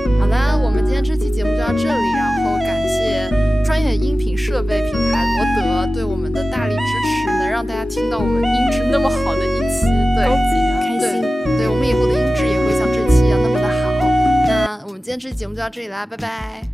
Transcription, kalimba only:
X:1
M:7/8
L:1/8
Q:1/4=129
K:F#mix
V:1 name="Kalimba"
B,2 D F2 G D | A,2 C E2 F C | B,2 D F2 G D | A,2 C E2 F C |
B,2 D F2 G D | A,2 C E2 F C | A,2 C E2 F C | D2 F2 D C B, |
D2 F2 D C B, |]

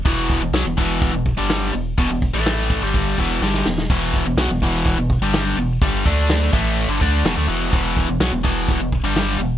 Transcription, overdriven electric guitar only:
X:1
M:4/4
L:1/16
Q:1/4=125
K:Em
V:1 name="Overdriven electric guitar" clef=bass
[E,,B,,E,]3 [E,,B,,] [B,,F,] [E,,B,,] [E,,B,,E,]3 [E,,B,,]2 [G,,D,G,]3 [E,,B,,]2 | [E,,B,,] [E,,B,,]2 [A,,E,A,]4 [G,,D,G,]3 [E,,B,,E,]2 [G,,D,G,]2 [E,,B,,]2 | [E,,B,,E,]3 [E,,B,,] [B,,F,] [E,,B,,] [E,,B,,E,]3 [E,,B,,]2 [G,,D,G,]3 [E,,B,,]2 | [G,,D,G,]2 [D,A,D]4 [A,,E,A,]3 [G,,D,] [D,A,D]2 [E,,B,,] [D,A,] [E,,B,,E,]2 |
[E,,B,,E,]3 [E,,B,,] [B,,F,] [E,,B,,] [E,,B,,E,]3 [E,,B,,]2 [G,,D,G,]3 [E,,B,,]2 |]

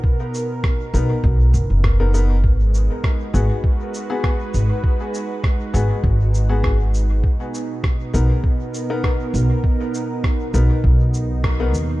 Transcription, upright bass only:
X:1
M:4/4
L:1/16
Q:"Swing 16ths" 1/4=100
K:B
V:1 name="Upright bass" clef=bass
z6 B,,, z B,,,2 F,,, F,,,4- F,,, | G,,,3 z3 G,,, z6 z G,,, z | z6 G,,, z G,,,8 | z6 B,,, z6 z B,,, z |
z6 B,,, z B,,,6 D,,2 |]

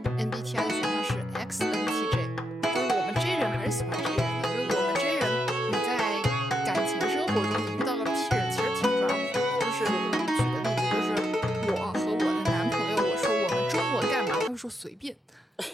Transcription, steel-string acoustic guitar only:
X:1
M:4/4
L:1/8
Q:1/4=116
K:E
V:1 name="Steel-string acoustic guitar"
B,,2 [A,B,D]2 F,,2 [A,B,D]2 | E,2 [B,EG]2 B,,2 [B,EG]2 | E,2 [B,EG]2 B,,2 [B,EG]2 | C,2 [CEG]2 G,,2 [CEG]2 |
F,,2 [F,A,C]2 C,2 [F,A,C]2 | B,,2 [F,B,D]2 F,,2 [F,B,D]2 | E,2 [B,EG]2 B,,2 [B,EG]2 |]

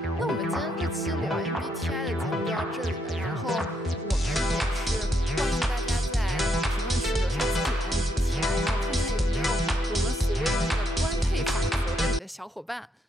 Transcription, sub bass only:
X:1
M:4/4
L:1/16
Q:"Swing 16ths" 1/4=118
K:Em
V:1 name="Sub bass" clef=bass
z16 | z16 | z2 E,,, z3 E,,, D,,, z2 E,,, z3 E,,, z | z2 E,,, z3 E,,, D,,, z2 E,,, z3 E,,, z |
z2 E,,, z3 E,,, D,,, z2 E,,, z3 E,,, z | z2 E,,, z3 E,,, D,,, z2 E,,, z3 E,,, z |]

